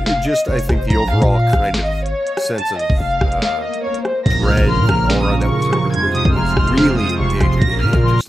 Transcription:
0.00 0.26 F1 loud
0.06 0.25 F5 medium
0.06 finger snap medium
0.06 snare loud
0.28 0.46 D#5 medium
0.38 closed hi-hat medium
0.48 0.69 F1 loud
0.48 0.67 C#5 medium
0.59 closed hi-hat medium
0.69 0.89 F1 loud
0.69 0.88 C5 medium
0.69 kick medium
0.69 cross-stick loud
0.69 closed hi-hat medium
0.90 1.13 A#1 loud
0.90 1.09 A#5 loud
0.90 kick loud
0.90 closed hi-hat medium
0.90 swell medium
1.11 1.21 A#2 loud
1.11 1.30 F5 medium
1.22 1.52 A#2 loud
1.22 kick loud
1.22 closed hi-hat medium
1.32 1.82 F5 medium
1.53 2.14 G#1 loud
1.53 kick loud
1.53 cross-stick loud
1.53 closed hi-hat medium
1.74 finger snap medium
1.74 snare loud
1.74 closed hi-hat medium
1.85 2.03 D#5 medium
2.06 2.55 C#5 medium
2.06 closed hi-hat medium
2.27 closed hi-hat medium
2.37 cross-stick medium
2.37 closed hi-hat medium
2.58 2.77 A5 loud
2.58 closed hi-hat medium
2.79 2.98 D#5 medium
2.79 closed hi-hat medium
2.90 2.99 F1 loud
2.90 kick loud
3.00 3.20 F1 loud
3.00 3.40 F5 medium
3.21 3.41 F1 loud
3.21 kick loud
3.21 cross-stick loud
3.32 closed hi-hat medium
3.42 3.61 F5 medium
3.42 finger snap medium
3.42 snare loud
3.63 3.81 D#5 medium
3.73 closed hi-hat medium
3.84 4.03 C#5 medium
3.94 closed hi-hat medium
4.05 4.24 C5 medium
4.05 cross-stick loud
4.05 closed hi-hat medium
4.26 4.48 A#1 loud
4.26 5.30 A#2 medium
4.26 5.92 C#3 medium
4.26 5.92 A#3 medium
4.26 8.21 F4 medium
4.26 5.92 A#4 medium
4.26 4.45 A#6 loud
4.26 kick loud
4.26 closed hi-hat medium
4.26 crash loud
4.26 impact medium
4.47 4.57 C#2 loud
4.47 5.50 C#3 medium
4.47 4.65 F6 medium
4.57 4.80 G#1 loud
4.57 kick loud
4.57 closed hi-hat medium
4.68 5.72 F3 medium
4.68 4.88 C6 medium
4.68 5.17 F6 medium
4.78 4.88 A#2 loud
4.89 5.49 A#1 loud
4.89 5.09 A#5 medium
4.89 kick loud
4.89 cross-stick loud
4.89 closed hi-hat medium
5.10 5.94 C#4 medium
5.10 finger snap medium
5.10 snare loud
5.10 closed hi-hat medium
5.21 5.39 D#6 medium
5.31 5.94 A#2 medium
5.41 5.91 C#6 medium
5.41 closed hi-hat medium
5.51 5.94 C#3 loud
5.62 closed hi-hat medium
5.73 5.94 F3 medium
5.73 cross-stick loud
5.73 closed hi-hat medium
5.94 6.97 F2 medium
5.94 7.60 C3 medium
5.94 7.60 G#3 medium
5.94 7.60 C5 medium
5.94 6.12 G#6 loud
5.94 closed hi-hat medium
6.15 7.18 C3 medium
6.15 6.33 D#6 medium
6.15 closed hi-hat medium
6.25 6.35 F2 loud
6.25 kick loud
6.35 6.56 F1 loud
6.35 7.39 F3 medium
6.35 6.56 A#5 medium
6.35 6.75 F6 medium
6.57 6.97 F1 loud
6.57 6.77 C6 medium
6.57 kick loud
6.57 cross-stick loud
6.67 closed hi-hat medium
6.77 7.61 C4 medium
6.77 6.96 F6 medium
6.77 finger snap loud
6.77 snare loud
6.98 7.61 F2 medium
6.98 7.17 D#6 medium
7.09 closed hi-hat medium
7.20 7.40 F1 loud
7.20 7.62 C3 loud
7.20 7.38 C#6 medium
7.30 closed hi-hat medium
7.40 7.61 F1 loud
7.40 7.61 F3 medium
7.40 7.59 C6 medium
7.40 kick medium
7.40 cross-stick loud
7.40 closed hi-hat medium
7.61 7.84 A#1 loud
7.61 8.21 A#2 loud
7.61 8.21 C#3 medium
7.61 8.21 A#3 medium
7.61 8.21 A#4 medium
7.61 7.80 A#6 loud
7.61 kick loud
7.61 closed hi-hat medium
7.82 7.93 A#2 loud
7.82 8.21 C#3 medium
7.82 8.01 F6 medium
7.93 8.21 A#2 loud
7.93 kick loud
7.93 closed hi-hat medium
8.04 8.21 F3 medium
8.04 8.21 C6 medium
8.04 8.21 F6 medium

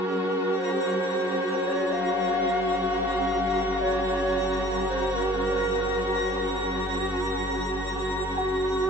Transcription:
0.00 8.90 F#1 medium
0.00 8.90 F#3 medium
0.00 8.90 C#4 medium
0.00 8.90 F#4 medium
0.00 8.90 G#4 medium
0.00 0.60 A#4 medium
0.00 8.90 A#4 medium
0.00 8.90 A#5 medium
0.00 8.90 A#6 medium
0.58 1.69 C5 medium
1.67 1.94 C#5 medium
1.93 3.01 F5 loud
3.02 3.83 F5 loud
3.81 4.07 C#5 medium
4.08 4.58 C#5 medium
4.89 5.17 C5 medium
5.15 6.22 A#4 medium
8.37 8.90 F#4 loud
8.37 8.90 F#5 medium

